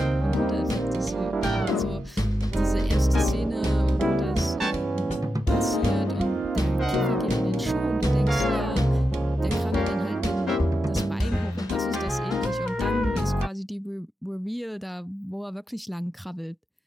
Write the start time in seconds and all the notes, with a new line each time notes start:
Already playing: C#2 D#3 G3 A#3 C4 A#4 C5 D#5 G5
0.21 D#3 G3 A#3 C#4
0.32 D#2 G3 A#3 C4 D#4 G4, ride
0.36 A#3
0.69 A#1, snare, hi-hat pedal, ride
0.73 D#3 G3 A#3 C4
0.94 ride
1.06 G1 F3 G3 A#3 D4, ride
1.33 G3 A#3 D4 E4
1.42 A1 A#4 D5 G5, snare, hi-hat pedal, ride
1.67 G#3 A#3 C#4 E4 F#4, snare, ride
1.79 F#1
2.04 muted upright bass stroke
2.17 G#1, snare, hi-hat pedal, ride
2.30 snare
2.40 snare, ride
2.52 F1 G3 G#3 C4 D#4, ride
2.78 snare
2.90 C2 D#3 G3 G#3 C4, snare, hi-hat pedal, ride
3.14 D#3 G3 G#3 A#3 C4 C#4 D#4 G4 A#4 D#5 G5 G#5, ride
3.26 A#1, ride
3.50 G3 G#3 C4 D#4, muted upright bass stroke
3.63 C2, snare, hi-hat pedal, ride
3.88 ride
3.98 C#2 G3 A3 B3 C#4 E4 G4, ride
4.22 D#3 G3 B3 F#4
4.35 E2 G3 B3 C#4 E4, snare, hi-hat pedal, ride
4.59 E3 G3 B3 C#4 B4 C#5 G5 A5, muted upright bass stroke, snare, ride
4.73 G2, ride
4.98 ride
5.09 A2, hi-hat pedal, high tom
5.22 mid tom
5.35 mid tom
5.47 G#2 A3 A#3 B3 C4 C#4 D#4 E4 F4 F#4, kick, crash
5.70 A#3 C4 D#4 G#4, muted upright bass stroke
5.74 F4
5.83 G2 D#3 G3 A#3 C#4, snare, hi-hat pedal, ride
6.07 F3 A#3 C4 D#4
6.16 F2 A#3 C4 D#4 F4
6.20 D#4, ride
6.44 muted upright bass stroke
6.56 C#2 F3 A#3 C4 D#4, snare, hi-hat pedal, ride
6.80 A#4 C5 D#5 F#5
6.86 D4
6.91 C2 F#3 A#3 C4 D#4 F#4, ride
7.17 muted upright bass stroke
7.27 A#1 D#3 F#3 A#3 C4, snare, hi-hat pedal, ride
7.51 D#3 G3 A#3 C#4, ride
7.65 B1 F#3 A3 B3 D#4, ride
8.01 C#2 D#3 F#3 A3 B3, snare, hi-hat pedal, ride
8.26 G#4 A#4 C#5 F5, ride
8.39 A#1 F3 G#3 A#3 C#4 F4 C5, ride
8.75 C2 C#3 F3 G#3 A#3, snare, hi-hat pedal, ride
9.11 F3 G#3 A#3 C#4, ride
9.37 F3 G#3 C4 D#4
9.49 F2 C#3 F3 G#3 A#3, snare, hi-hat pedal, ride
9.72 F3 G3 A#3 C#4 F4 G4 A#4 C#5 F5, kick, ride
9.86 G2, ride
10.09 F3 G#3 C4 D#4
10.22 F2 G3 A#3 C#4 F4, snare, hi-hat pedal, ride
10.35 snare
10.45 G3 A#3 C4 C#4 E4 G4 A#4 C5 C#5 E5, snare
10.60 E2, mid tom
10.72 mid tom
10.84 mid tom
10.95 G2, snare, hi-hat pedal
11.20 kick, crash
11.31 F2 F3 C4 D#4 G#4
11.57 snare
11.69 D#2 G#3 C4 D#4 F4 G4 A#4, hi-hat pedal, ride
11.92 F3 C4 D#4 F4 G4, snare, ride
12.06 C2 G#4
12.30 G#3 C4 D#4 F4 G#4 A#4, snare
12.42 A#1 C5, hi-hat pedal, ride
12.66 A#4, ride
12.78 G#1 F#3 G#3 B3 D#4 F#4 G#4 A#4 B4, ride
13.04 A#4, kick
13.16 F#1 G#4, hi-hat pedal, ride
13.40 G3 B3 F4 F#4 G4, ride